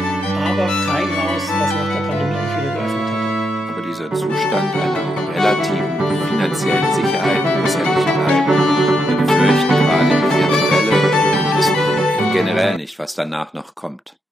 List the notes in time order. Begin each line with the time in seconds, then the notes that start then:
Already playing: F#2 D4 A4
0.02 A5
0.22 G2 D4 B4 G5
0.46 B5
0.68 E6
0.87 F#2 D4 D5 D6
1.09 C#6
1.19 C#5
1.28 B5
1.48 G2 E4 B4 A5
1.70 G5
1.89 F#5
2.11 G#2 F4 B4 E5
2.33 D5
2.54 F5
2.76 A2 E4 C#5 E5
4.11 D3 F#3
4.22 D3 F#3
4.31 D3 A4 A5
4.43 D3 F#3
4.52 D3 F#3 G4 G5
4.73 D3 F#3 F#4 F#5
4.84 D3 F#3
4.95 D3 E4 E5
5.05 D3 F#3
5.16 D3 F#3 D4 D5
5.27 D3
5.37 D3 G3 F#4 F#5
5.48 D3 G3
5.58 D3 E3 E4 E5
5.68 D3 G3
5.79 D3 G3
5.99 D3 G3 D4 D5
6.10 D3 G3
6.20 D3 E3
6.30 D3 G3
6.40 D3 G3
6.51 D3 E3
6.61 C#3 G3 F#4 F#5
6.72 C#3 G3
6.82 C#3 E3 A4 A5
6.92 C#3 G3
7.03 C#3 G3 G4 G5
7.23 C#3 G3 F#4 F#5
7.35 C#3 G3
7.44 C#3 E3 E4 E5
7.54 C#3 G3
7.64 C#3 G3 D4 D5
7.75 C#3 E3
7.85 D3 F#3 F#4 F#5
7.95 D3 F#3
8.05 D3 E4 E5
8.15 D3 F#3
8.27 D3 F#3 C#4 C#5
8.47 D3 F#3 D4 D5
8.58 D3 F#3
8.68 D3
8.77 D3 F#3
8.88 D3 F#3
8.98 D3
9.08 D3 B3
9.18 D3 B3
9.28 D3 G3 A4 A5
9.38 D3 B3
9.48 D3 B3 G4 G5
9.69 D3 B3 F#4 F#5
9.80 D3 B3
9.88 D3 G3 E4
9.92 E5
10.00 D3 B3
10.10 D3 B3 D4 D5
10.20 D3 G3
10.30 D3 F#3 A4 A5
10.41 D3 F#3
10.50 D3 D5 D6
10.60 D3 F#3
10.71 D3 F#3 C#5 C#6
10.91 D3 G3 B4 B5
11.02 D3 G3
11.12 D3 A4 A5
11.23 D3 G3
11.33 D3 G3 G4 G5
11.44 D3
11.52 D3 A5
11.56 F#3 A4
11.64 D3 F#3
11.74 D3 B4 B5
11.85 D3 F#3
11.96 D3 F#3 A4 A5
12.18 A2 G3 F#4 F#5
12.29 A2 G3
12.39 A2 E3 E4 E5
12.50 A2 G3
12.62 A2 G3 E4 E5
12.73 A2